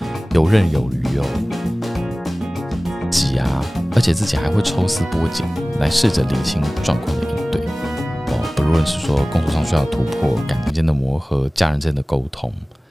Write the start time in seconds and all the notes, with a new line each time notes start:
Already playing: A#1 C#3 C#4 F4 G#4 A#4
0.00 A#3 C#4 G#4, snare, high conga
0.14 D#3, closed hi-hat, claves, shekere
0.31 A#1 D#3, kick, closed hi-hat, high conga
0.44 F3 A#3 C#4 G#4, open hi-hat, low conga, shekere
0.60 G#2 D#3, claves
0.74 A#1 C#3, closed hi-hat, high conga, shekere
0.91 A#1, closed hi-hat
1.04 A#1 D#3, kick, snare, closed hi-hat, high conga, claves, shekere
1.20 A#3 C#4 F4 G#4 A#4, snare
1.35 A#2 F3, kick, closed hi-hat, high conga, shekere
1.50 F3 A#3 C#4 F4 G#4 A#4, snare, high conga, claves
1.64 A#2, closed hi-hat, low conga, shekere
1.82 D#3 C#4 F4 G#4 A#4, snare, closed hi-hat
1.94 A#1 F3 C#4 G#4, muted clean electric guitar stroke, kick, closed hi-hat, high conga, claves, shekere
2.10 closed hi-hat, low conga
2.25 F2 D#3, snare, closed hi-hat, shekere
2.41 A#3 C#4 G#4, closed hi-hat, high conga
2.54 C#3 C#4 F4 G#4 A#4, closed hi-hat, high conga, claves, shekere
2.71 F2 D#3, kick, snare, high conga
2.84 F3 A#3 C#4 F4 G#4 A#4 A#5, muted clean electric guitar stroke, kick, closed hi-hat, low conga, shekere
3.01 F2 D#3, claves
3.15 A#1 C#3 G#5, snare, closed hi-hat, high conga, shekere
3.31 A#1
3.45 F2 D#3 F5, kick, snare, closed hi-hat, high conga, claves, shekere
3.61 A#3 C#4 G#4, snare, closed hi-hat
3.74 F2 F3 C#5, kick, closed hi-hat, high conga, shekere
3.92 A#1 D#3 A#3 C#4 G#4, snare, claves
4.05 C#5, closed hi-hat, low conga, shekere
4.22 C#3, snare
4.34 G#1 A#2 D#3 F#3 A#3 B3 D#4 F#4 A#4, kick, closed hi-hat, high conga, claves, shekere
4.52 closed hi-hat, low conga
4.65 G#1 C#3, snare, closed hi-hat, shekere
4.81 D#4 A#4, high conga
4.95 B2 D#3 B3 B4, closed hi-hat, high conga, claves, shekere
5.12 G#1 D#3, kick, snare, closed hi-hat, high conga
5.25 F#3 B3 D#4 A#4, open hi-hat, high conga, low conga, shekere
5.42 F2 D#3, claves
5.56 G#1 A#2 C#3 A#3 A#4, closed hi-hat, high conga, shekere
5.72 G#1, closed hi-hat
5.86 G#1 D#3, kick, snare, closed hi-hat, high conga, claves, shekere
6.02 B3 D#4 F#4 A#4 C#5, snare
6.14 G#2 F#3 G#3 G#4, kick, closed hi-hat, high conga, shekere
6.33 F#3 B3 D#4 F#4 A#4, snare, claves
6.46 G#2, snare, closed hi-hat, low conga, shekere
6.62 F#2 D#3 F#3 B3 D#4 F#4 A#4, snare, closed hi-hat
6.76 G#1 F#3 B3 D#4 A#4, kick, snare, closed hi-hat, high conga, claves, shekere
6.92 closed hi-hat, low conga
7.05 D#2 A#2 D#3 A#3 A#4, snare, closed hi-hat, shekere
7.22 D#4 A#4, muted clean electric guitar stroke, closed hi-hat, high conga
7.36 C#3 B3 D#4 F#4 A#4, closed hi-hat, high conga, claves, shekere
7.52 D#2 D#3, kick, high conga
7.66 B2 B3 D#4 F#4 A#4 B4, open hi-hat, high conga, low conga, shekere
7.82 D#2 D#3, snare, claves
7.96 G#1 C#3, closed hi-hat, high conga, shekere
8.13 G#1
8.27 D#2 D#3, kick, snare, closed hi-hat, high conga, claves, shekere
8.41 D#3 B3 D#4 A#4 D#5, snare, closed hi-hat
8.56 D#2 D#3 F3 D#4 D#5, kick, closed hi-hat, high conga, shekere
8.73 G#1 D#3 B3 D#4 A#4, snare, claves
8.86 snare, closed hi-hat, low conga, shekere
9.03 C#3, snare
9.16 A#1 G#2 D#3 F3 G#3 A#3 C#4 F4 G#4, muted clean electric guitar stroke, kick, snare, closed hi-hat, high conga, claves, shekere
9.33 closed hi-hat
9.45 A#1 C#3, snare, closed hi-hat, shekere
9.62 A#3 C#4 G#4, high conga
9.75 A#2 D#3 A#3 A#4, closed hi-hat, high conga, claves, shekere
9.93 A#1 D#3, kick, closed hi-hat, high conga
10.06 F3 A#3 C#4 G#4, open hi-hat, low conga, shekere
10.23 G#2 D#3, claves
10.35 A#1 G#2 C#3 G#3 G#4, closed hi-hat, high conga, shekere
10.53 A#1, closed hi-hat
10.66 A#1 D#3, kick, closed hi-hat, high conga, shekere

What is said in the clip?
游刃有余哦。而且自己啊，而且自己还会抽丝剥茧来试着理清状况的应对。哦，不论是说工作上需要突破、感情间的磨合、家人间的沟通，